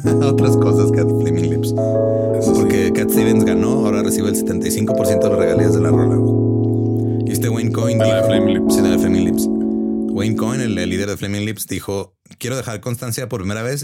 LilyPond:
\new Staff \with { instrumentName = "Tine electric piano" } { \time 4/4 \key a \major \tempo 4 = 87 << { r2 r8 <cis'' e''>16 <a' cis''>8 <fis' a'>8 r16 | r2. <c'' e''>16 <a' c''>16 <g' b'>16 <f' a'>16~ | <f' a'>16 r2. cis''16 <cis'' e''>16 cis''16~ | cis''16 r2. r8. | } \\ { <a, b cis' e' gis'>8 <a, b cis' e' gis'>4. r4. <a c' e' g'>8~ | <a c' e' g'>8 <a c' e' a'>4. r2 | <a, b cis' e' gis'>8 <a, b cis' e' fis'>4. r2 | <a cis' e' fis'>8 <a cis' e' fis'>4. r2 | } >> }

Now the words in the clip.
a otras cosas que a Flaming Lips. eso sí. Porque Cat Stevens ganó, ahora recibe el 75% de las regalías de la rola. güey. Y este Wayne Coyne De la de dijo- Flaming Lips. Sí, de la de Flaming Lips. Wayne Coyne, el, el líder de Flaming Lips, dijo: Quiero dejar constancia por primera vez